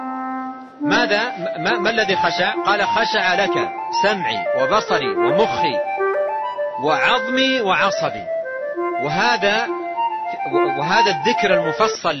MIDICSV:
0, 0, Header, 1, 2, 480
1, 0, Start_track
1, 0, Tempo, 589971
1, 1373, Time_signature, 6, 3, 24, 8
1, 3283, Tempo, 560748
1, 5203, Tempo, 601202
1, 6163, Tempo, 631579
1, 7603, Tempo, 571973
1, 9766, End_track
2, 0, Start_track
2, 0, Title_t, "Flute"
2, 0, Program_c, 0, 73
2, 0, Note_on_c, 0, 60, 53
2, 405, Note_off_c, 0, 60, 0
2, 648, Note_on_c, 0, 62, 42
2, 774, Note_on_c, 0, 76, 37
2, 786, Note_off_c, 0, 62, 0
2, 901, Note_on_c, 0, 77, 39
2, 913, Note_off_c, 0, 76, 0
2, 1015, Note_off_c, 0, 77, 0
2, 1018, Note_on_c, 0, 79, 38
2, 1133, Note_off_c, 0, 79, 0
2, 1139, Note_on_c, 0, 76, 38
2, 1255, Note_off_c, 0, 76, 0
2, 1264, Note_on_c, 0, 77, 38
2, 1370, Note_off_c, 0, 77, 0
2, 1375, Note_on_c, 0, 65, 48
2, 1502, Note_on_c, 0, 77, 44
2, 1515, Note_off_c, 0, 65, 0
2, 1617, Note_on_c, 0, 79, 52
2, 1629, Note_off_c, 0, 77, 0
2, 1731, Note_off_c, 0, 79, 0
2, 1735, Note_on_c, 0, 81, 41
2, 1845, Note_off_c, 0, 81, 0
2, 1857, Note_on_c, 0, 77, 39
2, 1964, Note_off_c, 0, 77, 0
2, 1971, Note_on_c, 0, 79, 47
2, 2069, Note_off_c, 0, 79, 0
2, 2074, Note_on_c, 0, 65, 45
2, 2193, Note_on_c, 0, 77, 46
2, 2205, Note_off_c, 0, 65, 0
2, 2310, Note_on_c, 0, 82, 45
2, 2322, Note_off_c, 0, 77, 0
2, 2431, Note_off_c, 0, 82, 0
2, 2436, Note_on_c, 0, 81, 41
2, 2556, Note_off_c, 0, 81, 0
2, 2563, Note_on_c, 0, 77, 47
2, 2684, Note_off_c, 0, 77, 0
2, 2694, Note_on_c, 0, 79, 49
2, 2812, Note_off_c, 0, 79, 0
2, 2817, Note_on_c, 0, 65, 58
2, 2950, Note_on_c, 0, 79, 45
2, 2962, Note_off_c, 0, 65, 0
2, 3072, Note_on_c, 0, 81, 53
2, 3084, Note_off_c, 0, 79, 0
2, 3178, Note_off_c, 0, 81, 0
2, 3190, Note_on_c, 0, 82, 52
2, 3291, Note_off_c, 0, 82, 0
2, 3309, Note_on_c, 0, 79, 46
2, 3406, Note_off_c, 0, 79, 0
2, 3411, Note_on_c, 0, 81, 53
2, 3520, Note_off_c, 0, 81, 0
2, 3524, Note_on_c, 0, 77, 56
2, 3641, Note_on_c, 0, 74, 55
2, 3654, Note_off_c, 0, 77, 0
2, 3757, Note_on_c, 0, 72, 50
2, 3770, Note_off_c, 0, 74, 0
2, 3867, Note_off_c, 0, 72, 0
2, 3872, Note_on_c, 0, 70, 53
2, 3987, Note_off_c, 0, 70, 0
2, 3991, Note_on_c, 0, 69, 61
2, 4107, Note_off_c, 0, 69, 0
2, 4114, Note_on_c, 0, 67, 55
2, 4226, Note_off_c, 0, 67, 0
2, 4231, Note_on_c, 0, 65, 75
2, 4353, Note_on_c, 0, 74, 64
2, 4366, Note_off_c, 0, 65, 0
2, 4475, Note_on_c, 0, 79, 63
2, 4488, Note_off_c, 0, 74, 0
2, 4589, Note_off_c, 0, 79, 0
2, 4594, Note_on_c, 0, 81, 56
2, 4711, Note_off_c, 0, 81, 0
2, 4719, Note_on_c, 0, 74, 53
2, 4825, Note_off_c, 0, 74, 0
2, 4830, Note_on_c, 0, 79, 62
2, 4946, Note_off_c, 0, 79, 0
2, 4951, Note_on_c, 0, 67, 65
2, 5081, Note_on_c, 0, 74, 58
2, 5094, Note_off_c, 0, 67, 0
2, 5202, Note_on_c, 0, 81, 58
2, 5214, Note_off_c, 0, 74, 0
2, 5316, Note_off_c, 0, 81, 0
2, 5321, Note_on_c, 0, 83, 46
2, 5430, Note_off_c, 0, 83, 0
2, 5434, Note_on_c, 0, 74, 42
2, 5550, Note_off_c, 0, 74, 0
2, 5555, Note_on_c, 0, 81, 49
2, 5667, Note_off_c, 0, 81, 0
2, 5672, Note_on_c, 0, 72, 54
2, 6217, Note_off_c, 0, 72, 0
2, 6391, Note_on_c, 0, 74, 38
2, 6505, Note_on_c, 0, 76, 39
2, 6516, Note_off_c, 0, 74, 0
2, 6627, Note_on_c, 0, 77, 36
2, 6638, Note_off_c, 0, 76, 0
2, 6744, Note_off_c, 0, 77, 0
2, 6749, Note_on_c, 0, 76, 36
2, 6880, Note_off_c, 0, 76, 0
2, 6887, Note_on_c, 0, 72, 33
2, 7007, Note_off_c, 0, 72, 0
2, 7012, Note_on_c, 0, 74, 41
2, 7124, Note_off_c, 0, 74, 0
2, 7129, Note_on_c, 0, 65, 61
2, 7251, Note_off_c, 0, 65, 0
2, 7259, Note_on_c, 0, 77, 45
2, 7373, Note_off_c, 0, 77, 0
2, 7384, Note_on_c, 0, 79, 51
2, 7484, Note_off_c, 0, 79, 0
2, 7489, Note_on_c, 0, 81, 41
2, 7599, Note_off_c, 0, 81, 0
2, 7612, Note_on_c, 0, 77, 40
2, 7723, Note_off_c, 0, 77, 0
2, 7728, Note_on_c, 0, 79, 50
2, 7844, Note_off_c, 0, 79, 0
2, 7849, Note_on_c, 0, 65, 42
2, 7961, Note_off_c, 0, 65, 0
2, 7966, Note_on_c, 0, 77, 50
2, 8082, Note_off_c, 0, 77, 0
2, 8090, Note_on_c, 0, 82, 52
2, 8201, Note_off_c, 0, 82, 0
2, 8206, Note_on_c, 0, 81, 50
2, 8319, Note_off_c, 0, 81, 0
2, 8326, Note_on_c, 0, 77, 54
2, 8435, Note_off_c, 0, 77, 0
2, 8440, Note_on_c, 0, 79, 57
2, 8554, Note_off_c, 0, 79, 0
2, 8564, Note_on_c, 0, 65, 76
2, 8676, Note_off_c, 0, 65, 0
2, 8684, Note_on_c, 0, 79, 54
2, 8795, Note_off_c, 0, 79, 0
2, 8802, Note_on_c, 0, 81, 66
2, 8909, Note_off_c, 0, 81, 0
2, 8914, Note_on_c, 0, 82, 54
2, 9025, Note_off_c, 0, 82, 0
2, 9030, Note_on_c, 0, 79, 53
2, 9141, Note_off_c, 0, 79, 0
2, 9146, Note_on_c, 0, 81, 71
2, 9259, Note_off_c, 0, 81, 0
2, 9264, Note_on_c, 0, 77, 64
2, 9374, Note_off_c, 0, 77, 0
2, 9379, Note_on_c, 0, 74, 60
2, 9488, Note_off_c, 0, 74, 0
2, 9493, Note_on_c, 0, 70, 61
2, 9614, Note_off_c, 0, 70, 0
2, 9619, Note_on_c, 0, 69, 56
2, 9750, Note_off_c, 0, 69, 0
2, 9766, End_track
0, 0, End_of_file